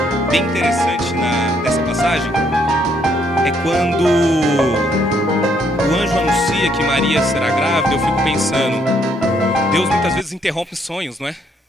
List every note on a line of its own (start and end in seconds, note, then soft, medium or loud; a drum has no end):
0.00 0.27 C3 medium
0.00 0.11 D#4 medium
0.00 0.11 G#4 medium
0.00 0.32 G#4 medium
0.00 0.11 C5 medium
0.11 0.26 C2 medium
0.11 0.58 A#3 medium
0.11 0.58 D4 medium
0.11 0.59 G#4 medium
0.11 0.29 G#4 soft
0.11 0.28 C5 soft
0.11 0.28 F5 soft
0.11 pandeiro medium
0.28 0.89 F2 medium
0.28 0.96 F3 soft
0.28 0.62 D4 medium
0.28 1.01 A#4 medium
0.28 0.63 A#4 medium
0.28 0.36 D5 medium
0.28 0.63 D5 medium
0.28 0.64 G#5 medium
0.28 pandeiro medium
0.49 pandeiro soft
0.61 0.96 A#3 medium
0.61 0.78 D4 soft
0.61 0.97 D4 medium
0.61 0.97 G#4 medium
0.61 0.79 A#4 soft
0.61 0.79 D5 soft
0.61 0.79 F5 medium
0.61 0.79 G#5 soft
0.61 pandeiro medium
0.78 0.90 D4 medium
0.78 0.90 A#4 medium
0.78 0.90 D5 medium
0.78 1.28 G#5 medium
0.78 0.90 G#5 medium
0.78 pandeiro medium
0.99 1.58 F2 medium
0.99 1.65 F3 medium
0.99 1.70 G#4 medium
0.99 pandeiro medium
1.17 1.63 A#3 medium
1.17 1.63 D4 medium
1.17 1.63 G#4 medium
1.17 1.31 A#4 soft
1.17 1.32 D5 soft
1.17 1.32 G#5 soft
1.17 pandeiro soft
1.32 1.48 D4 medium
1.32 1.48 A#4 medium
1.32 1.48 D5 medium
1.32 1.47 G#5 medium
1.32 pandeiro medium
1.48 1.66 A#4 soft
1.48 1.66 D5 soft
1.48 1.65 G#5 soft
1.48 pandeiro medium
1.66 1.82 D#2 medium
1.66 2.33 D#3 soft
1.66 2.31 A#3 soft
1.66 2.32 C#4 soft
1.66 1.99 D#4 medium
1.66 2.00 G4 medium
1.66 3.04 G4 medium
1.66 2.32 G4 medium
1.66 2.00 C#5 medium
1.66 2.02 D#5 medium
1.66 2.01 D#5 medium
1.66 pandeiro medium
1.86 2.29 A#1 medium
1.86 pandeiro soft
1.99 2.51 D#4 soft
1.99 2.52 G4 medium
1.99 2.52 C#5 soft
1.99 2.52 D#5 soft
1.99 2.07 F5 medium
1.99 pandeiro medium
2.16 pandeiro medium
2.34 2.80 D#2 medium
2.34 3.02 A#2 soft
2.34 2.82 A#3 medium
2.34 2.83 C#4 soft
2.34 2.83 G4 medium
2.34 2.51 G5 medium
2.34 pandeiro medium
2.52 2.68 G4 soft
2.52 2.69 C#5 soft
2.52 2.69 D#5 soft
2.52 2.71 G#5 medium
2.52 pandeiro soft
2.68 2.85 D#4 medium
2.68 2.85 G4 medium
2.68 2.85 C#5 medium
2.68 2.84 D#5 medium
2.68 3.05 A#5 medium
2.68 pandeiro medium
2.85 3.01 D#2 medium
2.85 3.33 C4 medium
2.85 3.33 F4 medium
2.85 3.33 G4 medium
2.85 3.03 G4 soft
2.85 3.03 C#5 soft
2.85 3.02 D#5 soft
2.85 pandeiro medium
3.04 3.64 F2 medium
3.04 3.70 F3 medium
3.04 3.36 F4 medium
3.04 3.36 G4 medium
3.04 4.11 G4 medium
3.04 3.37 C5 medium
3.04 3.38 F5 medium
3.04 3.35 G5 medium
3.04 pandeiro medium
3.23 pandeiro soft
3.37 3.71 C4 medium
3.37 3.53 F4 soft
3.37 3.71 F4 medium
3.37 3.53 G4 soft
3.37 3.72 G4 medium
3.37 3.53 C5 soft
3.37 3.54 F5 soft
3.37 3.73 G5 medium
3.37 pandeiro medium
3.54 3.64 F4 medium
3.54 3.64 G4 medium
3.54 3.64 C5 medium
3.54 3.65 F5 medium
3.54 pandeiro medium
3.72 4.32 F2 medium
3.72 4.39 C3 medium
3.72 4.05 F5 medium
3.72 pandeiro medium
3.91 4.37 C4 medium
3.91 4.38 F4 soft
3.91 4.06 G4 soft
3.91 4.38 G4 medium
3.91 4.06 C5 soft
3.91 4.07 F5 soft
3.91 pandeiro soft
4.05 4.23 F4 medium
4.05 4.22 G4 medium
4.05 4.22 C5 medium
4.05 4.59 D#5 medium
4.05 4.21 F5 medium
4.05 pandeiro medium
4.22 4.40 G4 soft
4.22 4.40 C5 soft
4.22 4.39 F5 soft
4.22 pandeiro medium
4.42 4.57 G#2 medium
4.42 5.08 G#2 medium
4.42 4.89 C4 soft
4.42 4.89 D#4 medium
4.42 4.73 G#4 medium
4.42 5.76 G#4 loud
4.42 4.74 C5 medium
4.42 4.75 D#5 medium
4.42 4.75 G5 medium
4.42 pandeiro medium
4.59 5.04 D#2 medium
4.59 4.75 C#5 medium
4.59 pandeiro soft
4.74 5.26 G#4 soft
4.74 5.28 C5 medium
4.74 5.26 C5 soft
4.74 5.26 D#5 soft
4.74 5.26 G5 soft
4.74 pandeiro medium
4.92 5.21 G3 medium
4.92 5.22 C4 medium
4.92 5.22 D#4 medium
4.92 pandeiro medium
5.11 5.55 G#2 medium
5.11 5.76 D#3 soft
5.11 pandeiro medium
5.27 5.57 G3 medium
5.27 5.58 C4 medium
5.27 5.58 D#4 medium
5.27 5.45 A#4 medium
5.27 5.42 C5 soft
5.27 5.43 D#5 soft
5.27 5.43 G5 soft
5.27 pandeiro soft
5.43 5.60 G#4 medium
5.43 5.80 C5 medium
5.43 5.59 C5 medium
5.43 5.58 D#5 medium
5.43 5.57 G5 medium
5.43 pandeiro medium
5.58 5.76 B1 medium
5.58 6.25 F3 medium
5.58 6.25 C#4 medium
5.58 6.25 F4 medium
5.58 5.77 C5 soft
5.58 5.76 D#5 soft
5.58 5.76 G5 soft
5.58 pandeiro medium
5.79 6.38 A#1 medium
5.79 6.45 A#2 medium
5.79 6.11 F4 medium
5.79 6.11 A#4 medium
5.79 7.13 A#4 medium
5.79 6.15 C#5 medium
5.79 6.12 C#5 medium
5.79 6.12 F5 medium
5.79 pandeiro medium
5.98 pandeiro soft
6.11 6.26 F4 soft
6.11 6.27 A#4 soft
6.11 6.27 C#5 soft
6.11 6.28 F5 medium
6.11 6.27 F5 soft
6.11 pandeiro medium
6.27 6.47 F3 medium
6.27 6.59 C#4 medium
6.27 6.38 F4 medium
6.27 6.59 F4 medium
6.27 6.39 A#4 medium
6.27 6.39 C#5 medium
6.27 6.39 F5 medium
6.27 6.77 G#5 medium
6.27 pandeiro medium
6.48 7.06 A#1 medium
6.48 6.65 F3 medium
6.48 pandeiro medium
6.65 6.95 F3 soft
6.65 6.95 C#4 medium
6.65 6.95 F4 medium
6.65 6.80 A#4 soft
6.65 6.80 C#5 soft
6.65 6.81 F5 soft
6.65 pandeiro soft
6.80 6.97 F4 medium
6.80 6.97 A#4 medium
6.80 6.96 C#5 medium
6.80 6.95 F5 medium
6.80 pandeiro medium
6.96 7.61 G3 medium
6.96 7.61 A#3 medium
6.96 7.62 E4 medium
6.96 7.14 A#4 soft
6.96 7.14 C#5 soft
6.96 7.14 F5 soft
6.96 pandeiro medium
7.16 7.31 C2 medium
7.16 7.82 C3 medium
7.16 7.49 E4 medium
7.16 7.48 A#4 medium
7.16 8.92 C5 loud
7.16 7.49 C5 medium
7.16 7.52 E5 medium
7.16 7.50 E5 medium
7.16 pandeiro medium
7.35 7.78 G2 medium
7.35 pandeiro soft
7.49 8.00 A#4 soft
7.49 8.01 C5 medium
7.49 7.82 F5 medium
7.49 pandeiro soft
7.66 pandeiro medium
7.85 8.29 C2 medium
7.85 8.51 G2 soft
7.85 8.31 G3 soft
7.85 8.32 A#3 medium
7.85 8.32 E4 medium
7.85 8.03 G5 medium
7.85 pandeiro medium
8.02 8.17 A#4 soft
8.02 8.18 C5 soft
8.02 8.18 E5 soft
8.02 8.08 G#5 medium
8.02 pandeiro soft
8.18 8.35 E4 medium
8.18 8.34 A#4 medium
8.18 8.33 C5 medium
8.18 8.33 E5 medium
8.18 8.54 G5 medium
8.18 pandeiro medium
8.34 8.50 G2 medium
8.34 8.82 G3 soft
8.34 8.82 A#3 soft
8.34 8.82 E4 medium
8.34 8.52 A#4 soft
8.34 8.52 C5 soft
8.34 8.51 E5 soft
8.34 pandeiro medium
8.53 9.12 C3 medium
8.53 9.19 C3 soft
8.53 8.86 E4 medium
8.53 8.86 A#4 medium
8.53 8.87 C5 medium
8.53 8.84 E5 medium
8.53 8.88 E5 medium
8.53 pandeiro medium
8.72 pandeiro soft
8.86 9.34 G3 medium
8.86 9.34 A#3 medium
8.86 9.01 E4 soft
8.86 9.34 E4 medium
8.86 9.02 A#4 soft
8.86 9.02 C5 soft
8.86 9.20 E5 medium
8.86 9.02 E5 soft
8.86 pandeiro medium
9.02 9.13 E4 medium
9.02 9.13 A#4 medium
9.02 9.13 C5 medium
9.02 9.13 E5 medium
9.02 pandeiro medium
9.21 9.88 G2 medium
9.21 9.53 A#2 medium
9.21 9.93 C5 loud
9.21 9.38 E5 medium
9.21 pandeiro medium
9.40 9.87 G3 medium
9.40 9.87 A#3 medium
9.40 9.87 E4 medium
9.40 9.55 A#4 soft
9.40 9.55 C5 soft
9.40 9.58 E5 medium
9.40 9.55 E5 soft
9.40 pandeiro soft
9.55 9.87 G2 medium
9.55 9.72 E4 medium
9.55 9.71 A#4 medium
9.55 9.71 C5 medium
9.55 9.70 E5 medium
9.55 9.88 G5 medium
9.55 pandeiro medium
9.71 9.89 A#4 soft
9.71 9.89 C5 soft
9.71 9.89 E5 soft
9.71 pandeiro medium
9.90 10.06 F2 medium
9.90 10.21 F3 soft
9.90 10.21 C4 medium
9.90 10.21 F4 medium
9.90 10.21 F4 soft
9.90 10.21 G#4 medium
9.90 10.21 C5 medium
9.90 10.21 D#5 loud
9.90 10.21 F5 medium
9.90 10.21 G#5 medium
9.90 pandeiro medium
10.09 10.21 C2 medium
10.09 pandeiro soft